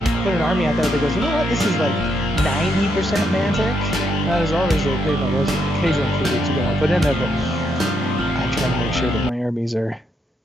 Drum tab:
CC |------|x-----|------|------|
HH |x-x-x-|--x-x-|x-x-x-|x-x-x-|
SD |--o-o-|--o-o-|--o-o-|--o-o-|
BD |o-----|o-----|o-----|o-----|